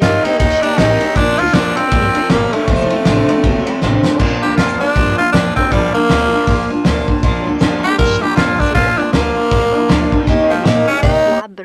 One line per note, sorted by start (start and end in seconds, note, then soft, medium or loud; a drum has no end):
0.01 0.17 G2 medium
0.01 0.24 D#3 medium
0.01 0.22 D#3 medium
0.01 0.25 A#3 medium
0.01 0.22 C4 loud
0.01 0.24 D#4 medium
0.01 0.26 F4 medium
0.01 0.23 G4 medium
0.01 snare loud
0.01 ride medium
0.23 0.38 D#3 medium
0.23 0.39 A#3 soft
0.23 0.39 C4 medium
0.23 0.39 D#4 loud
0.23 0.40 D#4 soft
0.23 0.40 G4 medium
0.23 muted upright bass stroke medium
0.23 ride medium
0.39 0.56 D#2 loud
0.39 0.62 D#3 medium
0.39 0.60 D#3 medium
0.39 0.63 A#3 medium
0.39 0.61 A#3 medium
0.39 0.63 D#4 medium
0.39 0.61 G4 medium
0.39 kick loud
0.39 ride loud
0.62 0.76 D#3 medium
0.62 0.76 A#3 medium
0.62 0.77 A#3 soft
0.62 0.79 D4 loud
0.62 0.78 D#4 medium
0.62 0.78 G4 medium
0.62 muted upright bass stroke medium
0.62 ride medium
0.77 0.94 A1 loud
0.77 0.98 D#3 medium
0.77 1.01 D#3 medium
0.77 1.01 A#3 medium
0.77 0.99 C4 loud
0.77 1.17 D#4 loud
0.77 1.01 D#4 medium
0.77 0.99 G4 loud
0.77 snare loud
0.77 ride medium
1.00 1.14 D#3 medium
1.00 1.15 A#3 soft
1.00 1.15 C4 loud
1.00 1.16 D#4 medium
1.00 1.16 G4 medium
1.00 muted upright bass stroke medium
1.00 ride medium
1.16 1.32 A#1 loud
1.16 1.36 A#2 medium
1.16 1.39 A#2 medium
1.16 1.37 F3 medium
1.16 1.39 F3 medium
1.16 1.39 A#3 medium
1.16 1.40 D4 loud
1.16 1.39 D4 medium
1.16 1.37 F4 medium
1.16 kick loud
1.16 ride medium
1.39 1.49 D2 loud
1.39 1.52 A#2 medium
1.39 1.53 F3 medium
1.39 1.54 A#3 soft
1.39 1.54 D4 soft
1.39 1.54 F4 medium
1.39 1.55 F4 loud
1.39 ride medium
1.53 1.70 F2 medium
1.53 1.77 A#2 medium
1.53 1.75 A#2 medium
1.53 1.77 F3 medium
1.53 1.75 G3 loud
1.53 1.77 A#3 medium
1.53 1.78 D4 medium
1.53 1.76 D4 medium
1.53 1.75 F4 loud
1.53 snare loud
1.53 ride medium
1.76 1.90 A#2 medium
1.76 1.91 G3 medium
1.76 1.91 A#3 soft
1.76 2.31 C4 loud
1.76 1.91 D4 soft
1.76 1.92 F4 medium
1.76 muted upright bass stroke medium
1.76 ride medium
1.91 2.08 G2 medium
1.91 2.12 A#2 loud
1.91 2.15 F3 medium
1.91 2.13 F3 loud
1.91 2.15 A#3 medium
1.91 2.14 D4 medium
1.91 2.13 F4 medium
1.91 kick loud
1.91 ride medium
2.14 2.29 A#2 medium
2.14 2.29 F3 medium
2.14 2.29 A#3 soft
2.14 2.30 D4 soft
2.14 2.30 F4 medium
2.14 muted upright bass stroke medium
2.14 ride medium
2.29 2.46 G1 medium
2.29 2.53 A#2 medium
2.29 2.51 A#2 medium
2.29 2.53 F3 medium
2.29 2.51 G3 loud
2.29 2.55 A#3 medium
2.29 2.53 A#3 medium
2.29 2.53 D4 medium
2.29 2.52 F4 medium
2.29 snare loud
2.29 ride medium
2.53 2.66 A#2 medium
2.53 2.66 G3 medium
2.53 3.82 A3 medium
2.53 2.68 A#3 soft
2.53 2.68 D4 medium
2.53 2.68 F4 medium
2.53 muted upright bass stroke medium
2.53 ride medium
2.67 2.84 F1 loud
2.67 2.88 F2 medium
2.67 2.91 F2 medium
2.67 2.89 C3 medium
2.67 2.91 C3 medium
2.67 2.91 F3 medium
2.67 2.91 A3 medium
2.67 2.90 C4 medium
2.67 2.89 F4 medium
2.67 kick loud
2.67 ride medium
2.90 3.04 F2 medium
2.90 3.04 C3 medium
2.90 3.05 F3 soft
2.90 3.05 A3 medium
2.90 3.05 C4 soft
2.90 3.06 F4 medium
2.90 muted upright bass stroke medium
2.90 ride medium
3.05 3.22 A1 medium
3.05 3.26 F2 medium
3.05 3.29 F2 medium
3.05 3.29 C3 medium
3.05 3.27 D3 medium
3.05 3.29 F3 medium
3.05 3.29 A3 loud
3.05 3.29 C4 medium
3.05 3.28 F4 loud
3.05 snare loud
3.05 ride medium
3.29 3.42 F2 medium
3.29 3.43 D3 medium
3.29 3.42 F3 medium
3.29 3.43 A3 medium
3.29 3.44 C4 medium
3.29 3.44 F4 medium
3.29 muted upright bass stroke medium
3.29 ride medium
3.43 3.60 F1 loud
3.43 3.65 F2 medium
3.43 3.65 C3 loud
3.43 3.66 F3 medium
3.43 3.67 A3 medium
3.43 3.66 C4 medium
3.43 3.65 F4 medium
3.43 kick loud
3.43 ride medium
3.66 3.80 F2 medium
3.66 3.81 C3 medium
3.66 3.81 F3 soft
3.66 3.81 A3 medium
3.66 3.82 C4 medium
3.66 3.82 F4 medium
3.66 ride medium
3.82 3.98 A1 medium
3.82 4.05 F2 medium
3.82 4.02 F2 medium
3.82 4.05 C3 medium
3.82 4.03 D3 medium
3.82 4.05 F3 medium
3.82 4.05 A3 medium
3.82 4.04 C4 loud
3.82 4.03 F4 loud
3.82 snare medium
4.04 4.18 F2 medium
4.04 4.18 D3 medium
4.04 4.18 F3 medium
4.04 4.20 A3 medium
4.04 4.20 C4 medium
4.04 4.20 F4 medium
4.04 muted upright bass stroke medium
4.04 snare medium
4.19 4.36 A#1 loud
4.19 4.42 A#2 loud
4.19 4.40 A#2 medium
4.19 4.43 F3 medium
4.19 4.41 F3 medium
4.19 4.43 A#3 medium
4.19 4.42 D4 loud
4.19 4.41 F4 loud
4.19 kick loud
4.19 crash medium
4.42 4.53 D2 medium
4.42 4.56 A#2 medium
4.42 4.56 F3 medium
4.42 4.57 A#3 soft
4.42 4.57 D4 medium
4.42 4.58 F4 medium
4.42 4.56 G4 medium
4.57 4.73 F2 medium
4.57 4.81 A#2 medium
4.57 4.78 A#2 medium
4.57 4.81 F3 medium
4.57 4.79 G3 medium
4.57 4.81 A#3 medium
4.57 4.80 D4 medium
4.57 4.80 F4 medium
4.57 4.79 F4 medium
4.57 snare loud
4.57 open hi-hat medium
4.80 4.94 A#2 medium
4.80 4.94 G3 medium
4.80 4.95 A#3 soft
4.80 5.17 D4 loud
4.80 4.96 D4 soft
4.80 4.96 F4 medium
4.80 muted upright bass stroke medium
4.96 5.12 G2 medium
4.96 5.16 A#2 loud
4.96 5.19 F3 medium
4.96 5.17 F3 loud
4.96 5.19 A#3 medium
4.96 5.18 D4 medium
4.96 5.17 F4 medium
4.96 kick loud
4.96 open hi-hat medium
5.18 5.32 A#2 medium
5.18 5.32 F3 medium
5.18 5.33 A#3 soft
5.18 5.33 D4 soft
5.18 5.32 F4 loud
5.18 5.33 F4 medium
5.18 muted upright bass stroke medium
5.32 5.49 F2 loud
5.32 5.54 A#2 medium
5.32 5.56 A#2 medium
5.32 5.57 F3 medium
5.32 5.54 G3 loud
5.32 5.57 A#3 medium
5.32 5.55 D4 medium
5.32 5.56 D4 medium
5.32 5.54 F4 loud
5.32 snare loud
5.32 open hi-hat soft
5.56 5.70 A#2 medium
5.56 5.70 G3 medium
5.56 5.71 A#3 soft
5.56 5.73 C4 loud
5.56 5.71 D4 medium
5.56 5.71 F4 medium
5.56 kick medium
5.71 5.88 A#1 loud
5.71 5.94 A#2 medium
5.71 5.92 A#2 medium
5.71 5.94 F3 medium
5.71 5.93 F3 medium
5.71 5.94 G3 medium
5.71 5.95 A#3 medium
5.71 5.94 D4 medium
5.71 5.92 F4 medium
5.71 kick loud
5.71 open hi-hat soft
5.93 6.08 A#2 medium
5.93 6.08 F3 medium
5.93 6.68 A#3 loud
5.93 6.09 A#3 soft
5.93 6.09 D4 soft
5.93 6.09 F4 medium
5.93 muted upright bass stroke medium
6.09 6.25 D2 medium
6.09 6.32 A#2 medium
6.09 6.30 A#2 medium
6.09 6.32 F3 medium
6.09 6.30 G3 medium
6.09 6.33 A#3 medium
6.09 6.32 D4 medium
6.09 6.31 F4 medium
6.09 snare loud
6.09 open hi-hat medium
6.32 6.45 A#2 medium
6.32 6.46 G3 medium
6.32 6.47 A#3 soft
6.32 6.47 D4 medium
6.32 6.47 F4 medium
6.32 muted upright bass stroke medium
6.46 6.63 A#1 loud
6.46 6.67 A#2 loud
6.46 6.68 F3 loud
6.46 6.70 F3 medium
6.46 6.71 A#3 medium
6.46 6.70 D4 medium
6.46 6.69 F4 medium
6.46 kick loud
6.46 open hi-hat medium
6.69 6.83 A#2 medium
6.69 6.84 F3 medium
6.69 6.85 A#3 soft
6.69 6.85 D4 soft
6.69 6.85 F4 medium
6.69 muted upright bass stroke medium
6.84 7.02 D2 medium
6.84 7.05 A#2 medium
6.84 7.08 A#2 loud
6.84 7.08 F3 medium
6.84 7.05 G3 medium
6.84 7.09 A#3 loud
6.84 7.08 D4 loud
6.84 7.07 F4 loud
6.84 snare loud
6.84 open hi-hat medium
7.08 7.21 A#2 medium
7.08 7.22 G3 medium
7.08 7.23 A#3 medium
7.08 7.23 D4 medium
7.08 7.23 F4 medium
7.08 kick medium
7.22 7.39 A#1 loud
7.22 7.43 A#2 medium
7.22 7.46 A#2 medium
7.22 7.44 F3 medium
7.22 7.46 F3 loud
7.22 7.46 A#3 medium
7.22 7.46 D4 loud
7.22 7.44 F4 loud
7.22 kick loud
7.22 open hi-hat medium
7.45 7.57 D2 medium
7.45 7.59 A#2 medium
7.45 7.60 F3 medium
7.45 7.60 A#3 soft
7.45 7.60 D4 medium
7.45 7.61 F4 medium
7.60 7.77 F2 loud
7.60 7.84 A#2 medium
7.60 7.82 A#2 medium
7.60 7.84 F3 loud
7.60 7.82 G3 medium
7.60 7.84 A#3 medium
7.60 7.83 D4 loud
7.60 7.82 F4 loud
7.60 snare loud
7.60 open hi-hat medium
7.83 7.97 A#2 medium
7.83 7.98 G3 medium
7.83 7.98 A#3 soft
7.83 7.98 D4 medium
7.83 7.99 F4 medium
7.83 7.98 G4 loud
7.98 8.15 G2 medium
7.98 8.20 A#2 medium
7.98 8.21 F3 medium
7.98 8.20 F3 loud
7.98 8.22 A#3 medium
7.98 8.21 D4 medium
7.98 8.20 F4 medium
7.98 8.23 A#4 medium
7.98 kick loud
7.98 open hi-hat medium
8.21 8.36 A#2 medium
8.21 8.36 F3 medium
8.21 8.35 A#3 soft
8.21 8.36 D4 medium
8.21 8.36 F4 medium
8.21 8.36 G4 loud
8.36 8.53 F2 medium
8.36 8.59 A#2 medium
8.36 8.58 A#2 medium
8.36 8.59 F3 loud
8.36 8.58 G3 loud
8.36 8.60 A#3 medium
8.36 8.59 D4 medium
8.36 8.61 F4 medium
8.36 8.58 F4 medium
8.36 snare loud
8.36 open hi-hat soft
8.59 8.73 A#2 medium
8.59 8.73 G3 medium
8.59 8.74 A#3 soft
8.59 8.74 D4 loud
8.59 8.75 D4 soft
8.59 8.75 F4 medium
8.59 kick medium
8.75 8.91 A#1 loud
8.75 8.98 A#2 medium
8.75 8.95 A#2 medium
8.75 8.98 F3 medium
8.75 8.96 F3 medium
8.75 8.98 A#3 medium
8.75 8.98 D4 medium
8.75 8.99 F4 loud
8.75 8.97 F4 medium
8.75 kick loud
8.75 open hi-hat medium
8.97 9.11 A#2 medium
8.97 9.11 F3 medium
8.97 9.12 A#3 soft
8.97 9.12 D4 medium
8.97 9.13 D4 soft
8.97 9.13 F4 soft
8.97 muted upright bass stroke medium
9.13 9.29 D2 medium
9.13 9.33 A#2 medium
9.13 9.36 A#2 medium
9.13 9.36 F3 medium
9.13 9.34 G3 medium
9.13 10.23 A#3 loud
9.13 9.36 A#3 medium
9.13 9.36 D4 medium
9.13 9.34 F4 loud
9.13 snare loud
9.13 open hi-hat medium
9.36 9.49 A#2 medium
9.36 9.50 G3 medium
9.36 9.50 A#3 soft
9.36 9.51 D4 soft
9.36 9.51 F4 medium
9.36 muted upright bass stroke medium
9.50 9.67 A#1 medium
9.50 9.72 A#2 medium
9.50 9.73 F3 medium
9.50 9.72 F3 loud
9.50 9.74 A#3 medium
9.50 9.73 D4 medium
9.50 9.72 F4 medium
9.50 kick loud
9.50 open hi-hat medium
9.73 9.87 A#2 medium
9.73 9.87 F3 medium
9.73 9.88 A#3 soft
9.73 9.89 D4 medium
9.73 9.88 F4 medium
9.73 muted upright bass stroke medium
9.89 10.05 D2 medium
9.89 10.11 A#2 loud
9.89 10.10 A#2 medium
9.89 10.12 F3 loud
9.89 10.10 G3 loud
9.89 10.12 A#3 medium
9.89 10.12 D4 loud
9.89 10.11 F4 loud
9.89 snare loud
9.89 open hi-hat soft
10.12 10.25 A#2 medium
10.12 10.26 G3 loud
10.12 10.27 A#3 soft
10.12 10.27 D4 medium
10.12 10.27 F4 medium
10.12 kick medium
10.27 10.43 D#2 loud
10.27 10.47 D#3 medium
10.27 10.50 D#3 medium
10.27 10.47 A#3 medium
10.27 10.50 A#3 medium
10.27 10.50 D#4 loud
10.27 10.49 G4 loud
10.27 kick loud
10.27 open hi-hat soft
10.49 10.60 G2 medium
10.49 10.63 D#3 medium
10.49 10.66 F3 loud
10.49 10.63 A#3 medium
10.49 10.65 A#3 soft
10.49 10.65 D#4 medium
10.49 10.65 G4 medium
10.64 10.81 A#2 medium
10.64 10.85 D#3 medium
10.64 10.88 D#3 medium
10.64 10.87 A#3 medium
10.64 10.88 A#3 medium
10.64 10.85 C4 loud
10.64 10.88 D#4 medium
10.64 10.87 G4 medium
10.64 snare loud
10.64 open hi-hat medium
10.87 11.01 D#3 medium
10.87 11.02 A#3 soft
10.87 11.01 C4 medium
10.87 11.02 C#4 loud
10.87 11.03 D#4 medium
10.87 11.03 G4 medium
10.87 muted upright bass stroke medium
11.02 11.19 C3 medium
11.02 11.23 D#3 medium
11.02 11.26 D#3 medium
11.02 11.23 A#3 medium
11.02 11.26 A#3 medium
11.02 11.42 D#4 loud
11.02 11.25 D#4 medium
11.02 11.25 G4 medium
11.02 kick loud
11.02 open hi-hat medium
11.26 11.39 D#3 medium
11.26 11.39 A#3 loud
11.26 11.40 A#3 soft
11.26 11.41 D#4 soft
11.26 11.41 G4 medium
11.26 muted upright bass stroke medium